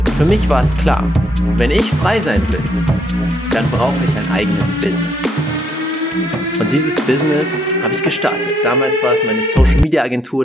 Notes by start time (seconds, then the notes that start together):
Already playing: riser
0.07 F1, snare, closed hi-hat
0.18 closed hi-hat, high conga
0.29 A#1, closed hi-hat, low conga
0.50 closed hi-hat
0.63 high conga
0.72 closed hi-hat
0.76 closed hi-hat
0.79 closed hi-hat
0.93 A#1, closed hi-hat
1.15 closed hi-hat, high conga, low conga
1.27 A#1
1.37 closed hi-hat, shaker
1.58 closed hi-hat
1.80 snare, closed hi-hat
1.92 closed hi-hat, high conga
2.01 closed hi-hat, low conga
2.13 shaker
2.23 closed hi-hat
2.35 C#2
2.44 C#2, closed hi-hat
2.48 closed hi-hat
2.52 closed hi-hat
2.56 F1
2.66 A#1, closed hi-hat
2.87 closed hi-hat, high conga, low conga
3.00 A#1
3.09 closed hi-hat, shaker
3.31 closed hi-hat
3.52 F1, snare, closed hi-hat
3.64 closed hi-hat, high conga
3.74 A#1, closed hi-hat, low conga
3.96 closed hi-hat
4.08 high conga
4.17 closed hi-hat
4.21 closed hi-hat
4.24 closed hi-hat
4.39 A#1, closed hi-hat
4.60 closed hi-hat, high conga, low conga
4.72 A#1
4.82 closed hi-hat, shaker
5.03 closed hi-hat
5.25 snare, closed hi-hat
5.37 closed hi-hat, high conga
5.47 closed hi-hat, low conga
5.59 shaker
5.68 closed hi-hat
5.90 closed hi-hat
5.94 closed hi-hat
5.97 closed hi-hat
6.11 A#1, closed hi-hat
6.32 closed hi-hat, high conga, low conga
6.45 A#1
6.54 closed hi-hat, shaker
6.76 closed hi-hat
6.98 F1, snare, closed hi-hat
7.09 closed hi-hat, high conga
7.19 A#1, closed hi-hat, low conga
7.41 closed hi-hat
7.53 high conga
7.63 closed hi-hat
7.67 closed hi-hat
7.70 closed hi-hat
7.84 A#1, closed hi-hat
8.06 closed hi-hat, high conga, low conga
8.18 A#1
8.27 closed hi-hat, shaker
8.49 closed hi-hat
9.57 A#1, kick, closed hi-hat
9.78 kick, closed hi-hat